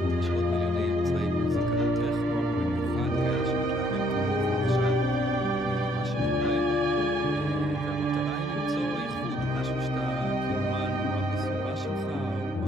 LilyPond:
<<
  \new Staff \with { instrumentName = "Viola section" } { \time 4/4 \key c \minor \tempo 4 = 76 << { ees''2 d''2 | g''1 | aes''2 aes''2 | g''2.~ g''8. r16 | } \\ { aes'2 bes'2 | ees''2 d''2 | d''2 d''2 | ees''2.~ ees''8. r16 | } >> }
  \new Staff \with { instrumentName = "French horn section" } { \time 4/4 \key c \minor f'4. ees'8 d'2 | bes'4. aes'8 g'8 c'8 b4 | f'4. ees'8 d'4. bes8 | c'2.~ c'8 r8 | }
  \new Staff \with { instrumentName = "Felt piano" } { \time 4/4 \key c \minor << { r1 | r1 | r1 | r2 r8 c''8 bes'4 | } \\ { \tuplet 3/2 { f,8 f'8 ees''8 aes8 c8 f'8 bes,,8 f'8 d''8 bes8 f,8 f'8 } | \tuplet 3/2 { c,8 ees'8 c''8 g8 g,8 ees'8 b,,8 d'8 d''8 g8 b,8 d'8 } | \tuplet 3/2 { d,8 d'8 d''8 aes8 d8 d'8 d8 d'8 d''8 aes8 d8 d'8 } | \tuplet 3/2 { c,8 ees'8 bes'8 g8 g,8 ees'8 g,8 ees'8 bes'8 g8 g,8 ees'8 } | } >> }
  \new Staff \with { instrumentName = "Harp" } { \time 4/4 \key c \minor <f, aes f' ees''>2 <bes, bes f' d''>2 | <c g ees' c''>2 <b, g d' d''>2 | <d aes d' d''>1 | <c g ees' bes'>1 | }
  \new Staff \with { instrumentName = "Cello section" } { \clef bass \time 4/4 \key c \minor f,2 bes,2 | c2 b,2 | d1 | c2.~ c8. r16 | }
>>